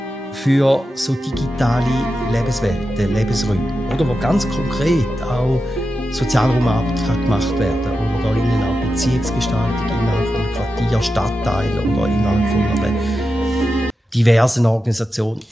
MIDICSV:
0, 0, Header, 1, 7, 480
1, 0, Start_track
1, 0, Tempo, 916031
1, 701, Time_signature, 6, 3, 24, 8
1, 701, Tempo, 884956
1, 3101, Tempo, 872093
1, 7581, End_track
2, 0, Start_track
2, 0, Title_t, "Synth pluck"
2, 0, Program_c, 0, 84
2, 695, Note_on_c, 0, 65, 70
2, 769, Note_off_c, 0, 65, 0
2, 815, Note_on_c, 0, 68, 55
2, 890, Note_off_c, 0, 68, 0
2, 1060, Note_on_c, 0, 68, 55
2, 1133, Note_off_c, 0, 68, 0
2, 1174, Note_on_c, 0, 65, 78
2, 1249, Note_off_c, 0, 65, 0
2, 1296, Note_on_c, 0, 72, 58
2, 1371, Note_off_c, 0, 72, 0
2, 1413, Note_on_c, 0, 68, 51
2, 1489, Note_off_c, 0, 68, 0
2, 1537, Note_on_c, 0, 77, 56
2, 1612, Note_off_c, 0, 77, 0
2, 1657, Note_on_c, 0, 65, 72
2, 1733, Note_off_c, 0, 65, 0
2, 1778, Note_on_c, 0, 77, 56
2, 1853, Note_off_c, 0, 77, 0
2, 1902, Note_on_c, 0, 68, 49
2, 1976, Note_off_c, 0, 68, 0
2, 2021, Note_on_c, 0, 68, 55
2, 2094, Note_off_c, 0, 68, 0
2, 2140, Note_on_c, 0, 65, 74
2, 2213, Note_off_c, 0, 65, 0
2, 2259, Note_on_c, 0, 68, 57
2, 2332, Note_off_c, 0, 68, 0
2, 2501, Note_on_c, 0, 68, 59
2, 2573, Note_off_c, 0, 68, 0
2, 2623, Note_on_c, 0, 65, 81
2, 2695, Note_off_c, 0, 65, 0
2, 2741, Note_on_c, 0, 72, 61
2, 2814, Note_off_c, 0, 72, 0
2, 2860, Note_on_c, 0, 68, 55
2, 2933, Note_off_c, 0, 68, 0
2, 2981, Note_on_c, 0, 77, 55
2, 3053, Note_off_c, 0, 77, 0
2, 3103, Note_on_c, 0, 65, 77
2, 3175, Note_off_c, 0, 65, 0
2, 3225, Note_on_c, 0, 77, 54
2, 3297, Note_off_c, 0, 77, 0
2, 3344, Note_on_c, 0, 68, 54
2, 3416, Note_off_c, 0, 68, 0
2, 3466, Note_on_c, 0, 68, 62
2, 3537, Note_off_c, 0, 68, 0
2, 3581, Note_on_c, 0, 70, 76
2, 3653, Note_off_c, 0, 70, 0
2, 3704, Note_on_c, 0, 73, 57
2, 3775, Note_off_c, 0, 73, 0
2, 3940, Note_on_c, 0, 73, 61
2, 4011, Note_off_c, 0, 73, 0
2, 4055, Note_on_c, 0, 70, 87
2, 4127, Note_off_c, 0, 70, 0
2, 4170, Note_on_c, 0, 77, 67
2, 4244, Note_off_c, 0, 77, 0
2, 4289, Note_on_c, 0, 73, 61
2, 4364, Note_off_c, 0, 73, 0
2, 4412, Note_on_c, 0, 80, 61
2, 4486, Note_off_c, 0, 80, 0
2, 4531, Note_on_c, 0, 70, 85
2, 4606, Note_off_c, 0, 70, 0
2, 4655, Note_on_c, 0, 80, 64
2, 4730, Note_off_c, 0, 80, 0
2, 4778, Note_on_c, 0, 73, 58
2, 4852, Note_off_c, 0, 73, 0
2, 4897, Note_on_c, 0, 73, 64
2, 4971, Note_off_c, 0, 73, 0
2, 5019, Note_on_c, 0, 70, 89
2, 5092, Note_off_c, 0, 70, 0
2, 5140, Note_on_c, 0, 73, 64
2, 5213, Note_off_c, 0, 73, 0
2, 5378, Note_on_c, 0, 73, 70
2, 5451, Note_off_c, 0, 73, 0
2, 5502, Note_on_c, 0, 70, 92
2, 5573, Note_off_c, 0, 70, 0
2, 5621, Note_on_c, 0, 77, 69
2, 5693, Note_off_c, 0, 77, 0
2, 5739, Note_on_c, 0, 73, 62
2, 5811, Note_off_c, 0, 73, 0
2, 5861, Note_on_c, 0, 80, 62
2, 5932, Note_off_c, 0, 80, 0
2, 5975, Note_on_c, 0, 70, 93
2, 6047, Note_off_c, 0, 70, 0
2, 6096, Note_on_c, 0, 80, 65
2, 6168, Note_off_c, 0, 80, 0
2, 6214, Note_on_c, 0, 73, 61
2, 6287, Note_off_c, 0, 73, 0
2, 6335, Note_on_c, 0, 73, 65
2, 6407, Note_off_c, 0, 73, 0
2, 6449, Note_on_c, 0, 61, 96
2, 6524, Note_off_c, 0, 61, 0
2, 6571, Note_on_c, 0, 65, 64
2, 6645, Note_off_c, 0, 65, 0
2, 6817, Note_on_c, 0, 65, 71
2, 6889, Note_off_c, 0, 65, 0
2, 6937, Note_on_c, 0, 61, 94
2, 7010, Note_off_c, 0, 61, 0
2, 7056, Note_on_c, 0, 68, 74
2, 7129, Note_off_c, 0, 68, 0
2, 7174, Note_on_c, 0, 65, 62
2, 7248, Note_off_c, 0, 65, 0
2, 7295, Note_on_c, 0, 70, 69
2, 7368, Note_off_c, 0, 70, 0
2, 7418, Note_on_c, 0, 61, 96
2, 7491, Note_off_c, 0, 61, 0
2, 7538, Note_on_c, 0, 70, 66
2, 7581, Note_off_c, 0, 70, 0
2, 7581, End_track
3, 0, Start_track
3, 0, Title_t, "Violin"
3, 0, Program_c, 1, 40
3, 0, Note_on_c, 1, 67, 55
3, 441, Note_off_c, 1, 67, 0
3, 694, Note_on_c, 1, 65, 59
3, 1423, Note_on_c, 1, 68, 49
3, 1432, Note_off_c, 1, 65, 0
3, 1672, Note_on_c, 1, 67, 54
3, 1680, Note_off_c, 1, 68, 0
3, 1902, Note_off_c, 1, 67, 0
3, 1905, Note_on_c, 1, 65, 56
3, 2149, Note_on_c, 1, 72, 69
3, 2157, Note_off_c, 1, 65, 0
3, 2865, Note_on_c, 1, 70, 55
3, 2873, Note_off_c, 1, 72, 0
3, 3106, Note_on_c, 1, 68, 61
3, 3114, Note_off_c, 1, 70, 0
3, 3338, Note_on_c, 1, 67, 66
3, 3347, Note_off_c, 1, 68, 0
3, 3565, Note_off_c, 1, 67, 0
3, 3569, Note_on_c, 1, 65, 64
3, 3809, Note_on_c, 1, 63, 62
3, 3818, Note_off_c, 1, 65, 0
3, 4058, Note_on_c, 1, 65, 63
3, 4066, Note_off_c, 1, 63, 0
3, 4297, Note_on_c, 1, 67, 63
3, 4305, Note_off_c, 1, 65, 0
3, 4541, Note_on_c, 1, 65, 64
3, 4549, Note_off_c, 1, 67, 0
3, 4783, Note_on_c, 1, 63, 69
3, 4791, Note_off_c, 1, 65, 0
3, 5020, Note_off_c, 1, 63, 0
3, 5023, Note_on_c, 1, 65, 74
3, 5256, Note_on_c, 1, 67, 74
3, 5264, Note_off_c, 1, 65, 0
3, 5506, Note_on_c, 1, 68, 74
3, 5514, Note_off_c, 1, 67, 0
3, 5744, Note_on_c, 1, 67, 68
3, 5753, Note_off_c, 1, 68, 0
3, 5982, Note_on_c, 1, 65, 78
3, 5991, Note_off_c, 1, 67, 0
3, 6220, Note_on_c, 1, 68, 79
3, 6228, Note_off_c, 1, 65, 0
3, 6454, Note_on_c, 1, 65, 92
3, 6462, Note_off_c, 1, 68, 0
3, 7174, Note_off_c, 1, 65, 0
3, 7177, Note_on_c, 1, 70, 81
3, 7421, Note_on_c, 1, 68, 88
3, 7429, Note_off_c, 1, 70, 0
3, 7581, Note_off_c, 1, 68, 0
3, 7581, End_track
4, 0, Start_track
4, 0, Title_t, "Felt piano"
4, 0, Program_c, 2, 0
4, 0, Control_c, 2, 64, 127
4, 0, Note_on_c, 2, 36, 40
4, 0, Note_on_c, 2, 63, 28
4, 0, Note_on_c, 2, 67, 29
4, 681, Note_off_c, 2, 36, 0
4, 683, Note_off_c, 2, 63, 0
4, 684, Note_off_c, 2, 67, 0
4, 702, Note_on_c, 2, 41, 50
4, 710, Control_c, 2, 64, 0
4, 795, Control_c, 2, 64, 127
4, 825, Note_on_c, 2, 48, 39
4, 940, Note_on_c, 2, 60, 38
4, 1017, Note_off_c, 2, 48, 0
4, 1060, Note_on_c, 2, 65, 37
4, 1134, Note_off_c, 2, 60, 0
4, 1184, Note_on_c, 2, 68, 42
4, 1254, Note_off_c, 2, 65, 0
4, 1304, Note_on_c, 2, 72, 39
4, 1376, Note_off_c, 2, 68, 0
4, 1429, Note_on_c, 2, 77, 38
4, 1497, Note_off_c, 2, 72, 0
4, 1545, Note_on_c, 2, 72, 43
4, 1620, Note_off_c, 2, 77, 0
4, 1666, Note_on_c, 2, 65, 39
4, 1739, Note_off_c, 2, 72, 0
4, 1790, Note_on_c, 2, 60, 34
4, 1860, Note_off_c, 2, 65, 0
4, 1905, Note_on_c, 2, 48, 43
4, 1981, Note_off_c, 2, 60, 0
4, 2029, Note_on_c, 2, 60, 36
4, 2098, Note_off_c, 2, 48, 0
4, 2126, Note_off_c, 2, 41, 0
4, 2147, Note_on_c, 2, 41, 48
4, 2156, Control_c, 2, 64, 0
4, 2219, Note_off_c, 2, 60, 0
4, 2237, Control_c, 2, 64, 127
4, 2262, Note_on_c, 2, 48, 43
4, 2383, Note_on_c, 2, 60, 43
4, 2454, Note_off_c, 2, 48, 0
4, 2500, Note_on_c, 2, 65, 44
4, 2575, Note_off_c, 2, 60, 0
4, 2623, Note_on_c, 2, 67, 46
4, 2693, Note_off_c, 2, 65, 0
4, 2739, Note_on_c, 2, 72, 45
4, 2815, Note_off_c, 2, 67, 0
4, 2857, Note_on_c, 2, 77, 42
4, 2932, Note_off_c, 2, 72, 0
4, 2977, Note_on_c, 2, 72, 47
4, 3051, Note_off_c, 2, 77, 0
4, 3099, Note_on_c, 2, 65, 43
4, 3172, Note_off_c, 2, 72, 0
4, 3220, Note_on_c, 2, 60, 40
4, 3294, Note_off_c, 2, 65, 0
4, 3338, Note_on_c, 2, 48, 47
4, 3415, Note_off_c, 2, 60, 0
4, 3466, Note_on_c, 2, 60, 42
4, 3533, Note_off_c, 2, 48, 0
4, 3562, Note_off_c, 2, 41, 0
4, 3585, Note_off_c, 2, 60, 0
4, 3589, Note_on_c, 2, 34, 62
4, 3592, Control_c, 2, 64, 0
4, 3698, Control_c, 2, 64, 127
4, 3705, Note_on_c, 2, 41, 47
4, 3821, Note_on_c, 2, 58, 50
4, 3893, Note_off_c, 2, 41, 0
4, 3938, Note_on_c, 2, 65, 49
4, 4010, Note_off_c, 2, 58, 0
4, 4058, Note_on_c, 2, 68, 55
4, 4129, Note_off_c, 2, 65, 0
4, 4169, Note_on_c, 2, 70, 47
4, 4249, Note_off_c, 2, 68, 0
4, 4290, Note_on_c, 2, 77, 51
4, 4365, Note_off_c, 2, 70, 0
4, 4411, Note_on_c, 2, 70, 53
4, 4486, Note_off_c, 2, 77, 0
4, 4535, Note_on_c, 2, 65, 49
4, 4608, Note_off_c, 2, 70, 0
4, 4660, Note_on_c, 2, 58, 47
4, 4731, Note_off_c, 2, 65, 0
4, 4782, Note_on_c, 2, 41, 56
4, 4854, Note_off_c, 2, 58, 0
4, 4905, Note_on_c, 2, 58, 53
4, 4975, Note_off_c, 2, 41, 0
4, 5004, Note_off_c, 2, 34, 0
4, 5020, Note_on_c, 2, 34, 71
4, 5033, Control_c, 2, 64, 0
4, 5096, Note_off_c, 2, 58, 0
4, 5110, Control_c, 2, 64, 127
4, 5145, Note_on_c, 2, 41, 52
4, 5263, Note_on_c, 2, 58, 58
4, 5335, Note_off_c, 2, 41, 0
4, 5388, Note_on_c, 2, 65, 62
4, 5453, Note_off_c, 2, 58, 0
4, 5509, Note_on_c, 2, 68, 63
4, 5576, Note_off_c, 2, 65, 0
4, 5623, Note_on_c, 2, 70, 59
4, 5696, Note_off_c, 2, 68, 0
4, 5737, Note_on_c, 2, 77, 59
4, 5813, Note_off_c, 2, 70, 0
4, 5858, Note_on_c, 2, 70, 62
4, 5929, Note_off_c, 2, 77, 0
4, 5982, Note_on_c, 2, 65, 59
4, 6049, Note_off_c, 2, 70, 0
4, 6103, Note_on_c, 2, 58, 55
4, 6171, Note_off_c, 2, 65, 0
4, 6229, Note_on_c, 2, 41, 58
4, 6291, Note_off_c, 2, 58, 0
4, 6347, Note_on_c, 2, 58, 55
4, 6414, Note_off_c, 2, 41, 0
4, 6433, Note_off_c, 2, 34, 0
4, 6462, Note_off_c, 2, 58, 0
4, 6466, Control_c, 2, 64, 0
4, 6468, Note_on_c, 2, 37, 73
4, 6541, Control_c, 2, 64, 127
4, 6590, Note_on_c, 2, 44, 59
4, 6706, Note_on_c, 2, 58, 62
4, 6776, Note_off_c, 2, 44, 0
4, 6825, Note_on_c, 2, 65, 58
4, 6894, Note_off_c, 2, 58, 0
4, 6943, Note_on_c, 2, 68, 64
4, 7014, Note_off_c, 2, 65, 0
4, 7066, Note_on_c, 2, 70, 62
4, 7133, Note_off_c, 2, 68, 0
4, 7189, Note_on_c, 2, 77, 57
4, 7254, Note_off_c, 2, 70, 0
4, 7312, Note_on_c, 2, 70, 58
4, 7376, Note_off_c, 2, 77, 0
4, 7428, Note_on_c, 2, 65, 60
4, 7498, Note_off_c, 2, 70, 0
4, 7545, Note_on_c, 2, 58, 49
4, 7581, Note_off_c, 2, 37, 0
4, 7581, Note_off_c, 2, 58, 0
4, 7581, Note_off_c, 2, 65, 0
4, 7581, End_track
5, 0, Start_track
5, 0, Title_t, "Viola"
5, 0, Program_c, 3, 41
5, 0, Note_on_c, 3, 63, 44
5, 226, Note_on_c, 3, 65, 43
5, 234, Note_off_c, 3, 63, 0
5, 470, Note_on_c, 3, 67, 48
5, 477, Note_off_c, 3, 65, 0
5, 704, Note_off_c, 3, 67, 0
5, 707, Note_on_c, 3, 68, 49
5, 3565, Note_off_c, 3, 68, 0
5, 3583, Note_on_c, 3, 68, 57
5, 6434, Note_off_c, 3, 68, 0
5, 6451, Note_on_c, 3, 65, 67
5, 6495, Note_off_c, 3, 65, 0
5, 6697, Note_on_c, 3, 65, 59
5, 6741, Note_off_c, 3, 65, 0
5, 6939, Note_on_c, 3, 65, 62
5, 6983, Note_off_c, 3, 65, 0
5, 7183, Note_on_c, 3, 65, 61
5, 7227, Note_off_c, 3, 65, 0
5, 7418, Note_on_c, 3, 65, 61
5, 7462, Note_off_c, 3, 65, 0
5, 7581, End_track
6, 0, Start_track
6, 0, Title_t, "Cello"
6, 0, Program_c, 4, 42
6, 0, Note_on_c, 4, 55, 49
6, 445, Note_off_c, 4, 55, 0
6, 461, Note_on_c, 4, 60, 61
6, 695, Note_on_c, 4, 58, 81
6, 703, Note_off_c, 4, 60, 0
6, 1426, Note_on_c, 4, 56, 65
6, 1434, Note_off_c, 4, 58, 0
6, 2146, Note_off_c, 4, 56, 0
6, 2149, Note_on_c, 4, 55, 74
6, 3084, Note_off_c, 4, 55, 0
6, 3343, Note_on_c, 4, 63, 84
6, 3581, Note_on_c, 4, 61, 81
6, 3589, Note_off_c, 4, 63, 0
6, 4302, Note_on_c, 4, 60, 89
6, 4310, Note_off_c, 4, 61, 0
6, 5020, Note_off_c, 4, 60, 0
6, 5023, Note_on_c, 4, 58, 96
6, 5959, Note_off_c, 4, 58, 0
6, 6456, Note_on_c, 4, 56, 110
6, 7182, Note_on_c, 4, 60, 115
6, 7191, Note_off_c, 4, 56, 0
6, 7581, Note_off_c, 4, 60, 0
6, 7581, End_track
7, 0, Start_track
7, 0, Title_t, "Sub bass"
7, 0, Program_c, 5, 38
7, 699, Note_on_c, 5, 29, 58
7, 3574, Note_on_c, 5, 34, 64
7, 3582, Note_off_c, 5, 29, 0
7, 6456, Note_on_c, 5, 37, 73
7, 6464, Note_off_c, 5, 34, 0
7, 7581, Note_off_c, 5, 37, 0
7, 7581, End_track
0, 0, End_of_file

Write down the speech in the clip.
für so digitale Lebenswelten, Lebensräume, oder? Wo ganz konkret auch Sozialraumarbeit kann gemacht werden oder da innen auch Beziehungsgestaltung innerhalb von einem Quartier, Stadtteil oder innerhalb von einer diversen Organisation.